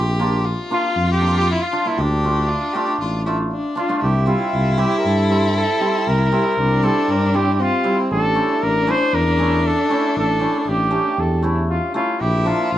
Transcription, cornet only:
0.73 1.07 F4 loud
1.11 1.34 G4 medium
1.37 1.48 G4 loud
1.51 1.64 E4 medium
1.62 1.89 F4 medium
1.88 2.03 E4 medium
2.01 3.53 D4 medium
3.78 4.01 F4 medium
4.02 4.28 G4 medium
4.27 4.80 F4 medium
4.78 5.00 G4 medium
4.98 5.08 A#4 medium
5.07 5.56 A4 medium
5.56 6.09 A4 medium
6.08 6.86 A#4 loud
6.84 7.12 A4 medium
7.10 7.37 A#4 medium
7.36 7.54 G4 medium
7.54 7.63 G4 medium
7.62 7.99 F4 loud
8.12 8.64 A4 loud
8.63 8.92 A#4 loud
8.90 9.16 C5 loud
9.15 9.68 A#4 loud
9.67 10.17 A4 medium
10.18 10.58 A4 medium
10.60 10.70 A4 medium
10.68 11.21 G4 medium
11.20 11.45 A4 medium
11.70 11.93 F4 medium
11.95 12.22 F4 medium
12.21 12.49 G4 medium
12.47 12.77 F4 medium

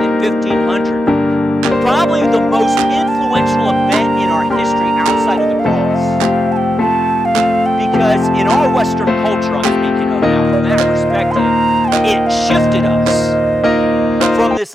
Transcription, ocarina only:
1.88 1.97 D#5 medium
1.95 2.25 D5 medium
2.24 2.51 F5 medium
2.51 3.10 G5 loud
3.08 3.67 A5 loud
3.66 3.95 G5 medium
3.94 3.99 C6 medium
3.98 4.51 A#5 loud
4.51 4.57 C6 loud
4.56 5.39 A#5 loud
5.38 5.61 D#5 loud
5.59 5.69 F5 medium
5.68 5.79 D#5 medium
5.77 5.87 D5 medium
5.85 5.96 D#5 medium
5.95 6.54 F5 medium
6.52 6.58 A5 medium
6.57 6.80 G5 medium
6.80 7.27 A5 loud
7.25 7.67 F5 medium
7.66 8.24 G5 loud
8.23 9.08 A5 medium
10.53 10.59 D5 medium
10.69 11.12 D#5 medium
11.10 11.33 F5 loud
11.32 11.41 C6 medium
11.39 11.86 A#5 loud
11.85 12.28 G5 loud
11.85 11.89 A5 medium
12.27 12.56 F5 medium
12.55 12.81 D#5 loud
12.83 14.48 D#5 medium

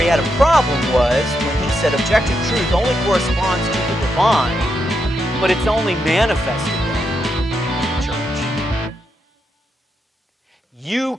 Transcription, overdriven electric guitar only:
0.00 0.24 E2 loud
0.00 0.23 B2 loud
0.00 0.23 E3 loud
0.24 0.39 E2 medium
0.24 0.39 B2 medium
0.24 0.38 E3 medium
0.53 0.81 B2 loud
0.53 0.81 F#3 loud
0.53 0.80 B3 loud
0.82 0.97 B2 medium
0.82 0.96 F#3 medium
0.82 0.96 B3 loud
1.11 1.40 D3 loud
1.11 1.40 A3 loud
1.11 1.39 D4 loud
1.40 1.68 D3 medium
1.40 1.68 A3 medium
1.40 1.69 D4 medium
1.68 1.97 A2 loud
1.68 1.98 E3 loud
1.68 1.97 A3 loud
1.98 2.26 A2 medium
1.98 2.27 E3 loud
1.98 2.27 A3 medium
2.27 2.56 E2 loud
2.27 2.56 B2 loud
2.27 2.55 E3 loud
2.56 2.71 E2 medium
2.56 2.71 B2 medium
2.56 2.70 E3 medium
2.84 3.13 B2 loud
2.84 3.13 F#3 loud
2.84 3.12 B3 loud
3.13 3.28 B2 medium
3.13 3.28 F#3 medium
3.13 3.28 B3 medium
3.42 3.72 A2 medium
3.42 3.72 E3 medium
3.42 3.71 A3 loud
3.72 4.00 A2 medium
3.72 4.01 E3 medium
3.72 4.01 A3 medium
4.01 4.29 A2 medium
4.01 4.29 E3 loud
4.01 4.29 A3 loud
4.30 4.59 A2 medium
4.30 4.59 E3 medium
4.30 4.59 A3 medium
4.60 4.88 E2 medium
4.60 4.88 B2 medium
4.60 4.88 E3 loud
4.89 5.04 E2 medium
4.89 5.03 B2 medium
4.89 5.03 E3 medium
5.18 5.47 B2 loud
5.18 5.47 F#3 medium
5.18 5.46 B3 loud
5.47 5.62 B2 medium
5.47 5.62 F#3 medium
5.47 5.61 B3 medium
5.77 6.06 D3 loud
5.77 6.06 A3 loud
5.77 6.05 D4 loud
6.06 6.35 D3 medium
6.06 6.35 A3 medium
6.06 6.35 D4 medium
6.36 6.64 A2 loud
6.36 6.64 E3 loud
6.36 6.64 A3 loud
6.65 6.93 A2 medium
6.65 6.93 E3 medium
6.65 6.94 A3 medium
6.93 7.22 E2 medium
6.93 7.22 B2 medium
6.93 7.21 E3 medium
7.22 7.38 E2 medium
7.22 7.37 B2 medium
7.22 7.37 E3 medium
7.53 7.83 B2 medium
7.53 7.83 F#3 loud
7.53 7.81 B3 loud
7.83 7.98 B2 medium
7.83 7.97 F#3 medium
7.83 7.97 B3 medium
8.12 8.41 D3 medium
8.12 8.41 A3 loud
8.12 8.40 D4 medium
8.42 8.71 D3 medium
8.42 8.70 A3 medium
8.42 8.70 D4 medium
8.71 8.83 A2 medium
8.71 8.83 E3 medium
8.71 8.84 A3 loud

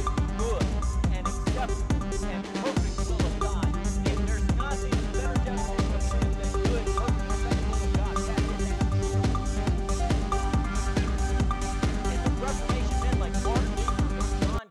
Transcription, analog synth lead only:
2.77 2.82 F4 loud
2.87 2.92 G3 medium
2.98 3.03 G3 medium
3.09 3.14 F4 loud
3.20 3.25 G3 medium
3.31 3.35 G3 medium
3.41 3.46 G4 loud
3.52 3.57 G3 medium
3.63 3.68 G3 medium
3.74 3.79 F4 medium
3.84 3.89 G3 medium
3.95 4.00 G3 medium
4.06 4.11 G#4 medium
4.17 4.22 G3 medium
4.38 4.43 G3 medium
4.49 4.54 G3 medium
4.60 4.65 G4 loud
4.71 4.76 G3 medium
4.82 4.87 G3 medium
4.92 4.97 F4 medium
5.03 5.08 G3 medium
5.14 5.19 G3 medium
5.25 5.30 F4 loud
5.36 5.41 G3 medium
5.46 5.51 G3 medium
5.57 5.62 D4 loud
5.68 5.73 G3 medium
5.79 5.84 G3 medium
5.89 5.94 C4 loud
6.00 6.05 G3 medium
6.11 6.16 G3 medium
6.22 6.27 G4 loud
6.33 6.38 G3 medium
6.43 6.48 G3 medium
6.54 6.59 G4 medium
6.65 6.70 G3 medium
6.76 6.81 G3 medium
6.87 6.92 G4 loud
6.97 7.02 G3 medium
7.08 7.13 G3 medium
7.19 7.24 G4 loud
7.30 7.35 G3 medium
7.41 7.46 G3 medium
7.51 7.56 B4 medium
7.62 7.67 G3 medium
7.84 7.89 G3 medium
7.95 8.00 G3 medium
8.05 8.10 G4 loud
8.16 8.21 G3 medium
8.27 8.32 G3 medium
8.38 8.43 G4 loud
8.49 8.53 G3 medium
8.59 8.64 G3 medium
8.70 8.75 F4 medium
8.81 8.86 G3 medium
8.92 8.97 G3 medium
9.02 9.07 D4 loud
9.13 9.18 G3 medium
9.24 9.29 G3 medium
9.35 9.40 C4 medium
9.46 9.51 G3 medium
9.56 9.61 G3 medium
9.67 9.72 F4 loud
9.78 9.83 G3 medium
9.89 9.94 G3 medium
10.00 10.05 F4 loud
10.10 10.15 G3 medium
10.21 10.26 G3 medium
10.32 10.37 G4 medium
10.43 10.48 G3 medium
10.54 10.59 G3 medium
10.64 10.69 F4 loud
10.75 10.80 G3 medium
10.86 10.91 G3 medium
10.97 11.02 G#4 medium
11.08 11.12 G3 medium
11.29 11.34 G3 medium
11.40 11.45 G3 medium
11.51 11.56 G4 loud
11.61 11.66 G3 medium
11.72 11.77 G3 medium
11.83 11.88 F4 loud
11.94 11.99 G3 medium
12.05 12.10 G3 medium
12.15 12.20 F4 medium
12.26 12.31 G3 medium
12.37 12.42 G3 medium
12.48 12.53 D4 loud
12.59 12.64 G3 medium
12.69 12.74 G3 medium
12.80 12.85 C4 loud
12.91 12.96 G3 medium
13.02 13.07 G3 medium
13.12 13.17 G4 loud
13.23 13.28 G3 medium
13.34 13.39 G3 medium
13.45 13.50 G4 medium
13.56 13.61 G3 medium
13.66 13.71 G3 medium
13.77 13.82 G4 loud
13.88 13.93 G3 medium
13.99 14.04 G3 medium
14.10 14.15 G4 loud
14.20 14.25 G3 medium
14.31 14.36 G3 medium
14.42 14.47 B4 medium
14.53 14.58 G3 medium

